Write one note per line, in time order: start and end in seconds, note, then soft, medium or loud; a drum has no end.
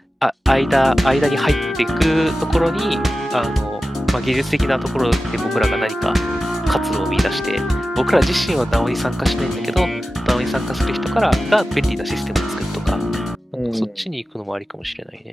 0.46 0.67 A#1 loud
0.46 0.76 A3 medium
0.46 0.77 C4 medium
0.46 0.77 D4 medium
0.46 0.77 F4 medium
0.46 kick loud
0.46 closed hi-hat medium
0.72 0.92 A#1 medium
0.72 closed hi-hat medium
0.85 1.16 A3 medium
0.85 1.16 C4 medium
0.85 1.16 D4 medium
0.85 1.16 F4 loud
0.85 closed hi-hat soft
0.98 kick loud
0.98 snare loud
0.98 clap medium
1.11 1.25 A#1 medium
1.11 closed hi-hat soft
1.24 1.44 A#2 medium
1.24 1.75 A3 medium
1.24 1.75 C4 medium
1.24 1.75 D4 medium
1.24 1.75 F4 medium
1.24 1.78 G4 medium
1.24 closed hi-hat medium
1.37 closed hi-hat medium
1.49 1.70 A#2 loud
1.49 kick medium
1.49 closed hi-hat medium
1.62 closed hi-hat soft
1.75 2.02 F4 medium
1.75 closed hi-hat medium
1.88 1.99 A#1 medium
1.88 2.39 A3 medium
1.88 2.39 C4 medium
1.88 2.40 F4 medium
1.88 2.40 D5 medium
1.88 closed hi-hat medium
2.01 2.22 D2 medium
2.01 2.55 D#4 medium
2.01 kick loud
2.01 snare loud
2.01 clap loud
2.27 2.48 A#1 medium
2.27 open hi-hat medium
2.40 closed hi-hat medium
2.53 2.73 C#2 loud
2.53 2.83 G#3 medium
2.53 2.83 C4 medium
2.53 2.84 D#4 medium
2.53 2.81 F4 loud
2.53 2.84 F4 medium
2.53 kick loud
2.53 closed hi-hat medium
2.66 closed hi-hat soft
2.79 3.06 C#2 medium
2.79 3.82 G#4 loud
2.79 closed hi-hat medium
2.91 3.22 G#3 medium
2.91 3.22 C4 medium
2.91 3.22 D#4 medium
2.91 3.22 F4 medium
2.91 closed hi-hat soft
3.05 3.25 C#3 loud
3.05 kick loud
3.05 snare loud
3.05 clap medium
3.30 3.81 G#3 medium
3.30 3.81 C4 medium
3.30 3.81 D#4 medium
3.30 3.82 F4 medium
3.30 closed hi-hat medium
3.43 3.64 C#2 medium
3.43 closed hi-hat medium
3.56 kick loud
3.56 closed hi-hat medium
3.82 4.03 C#2 loud
3.82 closed hi-hat medium
3.95 4.46 G#3 medium
3.95 4.46 C4 medium
3.95 4.46 D#4 medium
3.95 4.46 F4 medium
3.95 closed hi-hat medium
4.08 4.29 C2 medium
4.08 kick loud
4.08 snare loud
4.08 clap medium
4.33 4.54 G#1 medium
4.33 open hi-hat medium
4.47 closed hi-hat medium
4.60 4.81 A#1 loud
4.60 4.90 A3 medium
4.60 4.90 C4 medium
4.60 4.91 D4 medium
4.60 4.91 F4 medium
4.60 kick loud
4.60 closed hi-hat medium
4.85 5.06 A#1 medium
4.85 closed hi-hat medium
4.99 5.29 A3 medium
4.99 5.29 C4 medium
4.99 5.29 D4 medium
4.99 5.30 F4 loud
4.99 closed hi-hat soft
5.12 kick loud
5.12 snare loud
5.12 clap medium
5.24 5.39 A#1 medium
5.37 5.58 A#2 medium
5.37 5.88 A3 medium
5.37 5.88 C4 medium
5.37 5.88 D4 medium
5.37 5.89 F4 medium
5.37 5.79 G4 loud
5.37 closed hi-hat medium
5.51 closed hi-hat medium
5.63 5.84 A#2 loud
5.63 kick loud
5.63 closed hi-hat medium
5.84 5.92 E4 medium
5.89 6.68 F4 loud
5.89 closed hi-hat medium
6.01 6.13 A#1 medium
6.01 6.53 A3 medium
6.01 6.53 C4 medium
6.01 6.53 D4 medium
6.01 6.53 F4 medium
6.01 closed hi-hat medium
6.15 6.36 D2 medium
6.15 kick loud
6.15 snare loud
6.15 clap medium
6.41 6.61 A#1 medium
6.41 open hi-hat medium
6.54 closed hi-hat soft
6.66 6.87 C#2 loud
6.66 6.97 G#3 medium
6.66 6.97 C4 medium
6.66 7.20 D#4 loud
6.66 6.97 D#4 medium
6.66 6.97 F4 medium
6.66 kick medium
6.66 closed hi-hat medium
6.92 7.20 C#2 medium
6.92 closed hi-hat medium
7.05 7.36 G#3 medium
7.05 7.36 C4 medium
7.05 7.36 D#4 medium
7.05 7.36 F4 medium
7.05 closed hi-hat soft
7.18 7.39 C#3 loud
7.18 7.72 G4 medium
7.18 kick loud
7.18 snare loud
7.18 clap medium
7.44 7.95 G#3 medium
7.44 7.95 C4 medium
7.44 7.95 D#4 medium
7.44 7.95 F4 medium
7.44 closed hi-hat medium
7.57 7.78 C#2 medium
7.57 closed hi-hat medium
7.70 8.48 F4 medium
7.70 kick medium
7.70 closed hi-hat medium
7.83 closed hi-hat soft
7.96 8.17 C#2 medium
7.96 closed hi-hat medium
8.08 8.60 G#3 medium
8.08 8.60 C4 medium
8.08 8.60 D#4 medium
8.08 8.15 E4 medium
8.08 closed hi-hat medium
8.15 8.63 F4 medium
8.22 8.43 C2 medium
8.22 kick loud
8.22 snare loud
8.22 clap medium
8.35 closed hi-hat soft
8.47 8.68 G#1 loud
8.47 open hi-hat medium
8.61 closed hi-hat medium
8.73 8.94 A#1 loud
8.73 9.14 A3 medium
8.73 9.14 C4 medium
8.73 8.80 C#4 medium
8.73 9.14 F4 loud
8.73 kick loud
8.73 closed hi-hat medium
8.79 9.17 D4 medium
8.87 closed hi-hat soft
8.99 9.20 A#1 loud
8.99 closed hi-hat medium
9.12 closed hi-hat soft
9.25 9.66 A3 medium
9.25 9.66 C4 medium
9.25 9.66 D4 medium
9.25 9.66 F4 loud
9.25 kick loud
9.25 snare loud
9.25 clap medium
9.38 9.52 A#1 medium
9.38 closed hi-hat soft
9.51 9.72 A#2 loud
9.51 closed hi-hat medium
9.65 closed hi-hat medium
9.76 9.98 A#2 loud
9.76 10.18 A3 medium
9.76 10.18 C4 medium
9.76 10.18 D4 medium
9.76 10.18 F4 medium
9.76 kick loud
9.76 closed hi-hat medium
10.03 closed hi-hat medium
10.15 10.26 A#1 medium
10.15 closed hi-hat medium
10.28 10.50 D2 medium
10.28 10.69 A3 medium
10.28 10.69 C4 medium
10.28 10.69 D4 medium
10.28 10.70 F4 loud
10.28 kick loud
10.28 snare loud
10.28 clap medium
10.54 10.75 A#1 loud
10.54 open hi-hat medium
10.68 closed hi-hat medium
10.79 11.01 C#2 loud
10.79 11.21 G#3 medium
10.79 11.21 C4 medium
10.79 11.21 D#4 medium
10.79 11.21 F4 loud
10.79 kick medium
10.79 closed hi-hat medium
11.06 11.34 C#2 medium
11.06 closed hi-hat medium
11.19 closed hi-hat soft
11.31 11.53 C#3 medium
11.31 11.72 G#3 medium
11.31 11.73 C4 medium
11.31 11.73 D#4 medium
11.31 11.38 E4 medium
11.31 kick loud
11.31 snare loud
11.31 clap medium
11.38 11.76 F4 loud
11.45 closed hi-hat soft
11.58 closed hi-hat medium
11.71 11.92 C#2 medium
11.71 closed hi-hat medium
11.83 12.24 G#3 medium
11.83 12.24 C4 medium
11.83 12.25 D#4 medium
11.83 12.25 F4 medium
11.83 kick loud
11.83 closed hi-hat medium
11.97 closed hi-hat soft
12.09 12.31 C#2 medium
12.09 12.33 G#5 medium
12.09 closed hi-hat medium
12.22 closed hi-hat medium
12.35 12.56 C2 loud
12.35 12.76 G#3 medium
12.35 12.76 C4 medium
12.35 12.76 D#4 medium
12.35 12.77 F4 loud
12.35 12.84 F5 medium
12.35 kick loud
12.35 snare loud
12.35 clap loud
12.49 closed hi-hat soft
12.61 12.82 G#1 medium
12.61 open hi-hat medium
12.74 closed hi-hat medium
12.86 13.08 A#1 loud
12.86 13.28 A3 medium
12.86 13.28 C4 medium
12.86 13.28 D4 medium
12.86 13.28 F4 medium
12.86 kick loud
12.86 closed hi-hat medium
13.00 closed hi-hat soft
13.13 13.34 A#1 medium
13.13 closed hi-hat medium
13.26 closed hi-hat soft